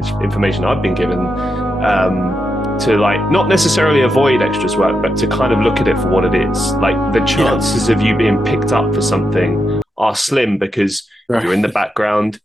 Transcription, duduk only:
0.46 B3
2.31 C#4
2.94 D#4
3.54 E4
4.15 D#4
5.36 C#4
5.98 B3
6.59 C#4
7.81 B3

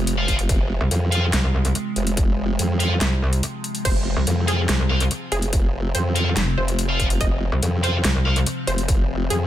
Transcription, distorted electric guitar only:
0.18 F4 C5 F5
1.12 F4 C5 F5
2.80 F4 C5 F5
4.48 F4 C5 F5
4.90 F4 C5 F5
6.16 F4 C5 F5
6.89 F4 C5 F5
7.83 F4 C5 F5
8.25 F4 C5 F5

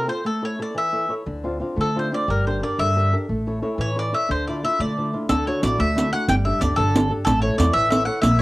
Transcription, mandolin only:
0.09 C5
0.26 A4
0.45 C#5
0.62 D5
0.78 E5
1.81 A4
1.99 C5
2.14 D5
2.30 A#4
2.47 C5
2.63 D5
2.79 E5
3.81 C#5
3.99 D5
4.14 E5
4.31 C5
4.48 D5
4.65 E5
4.80 D5
5.29 A4
5.47 C#5
5.63 D5
5.80 E5
6.13 F#5
6.29 G5
6.45 E5
6.61 D5
6.76 A4
7.25 A4
7.42 C#5
7.58 D5
7.73 E5
7.90 E5
8.05 F#5
8.22 E5
8.39 C#5

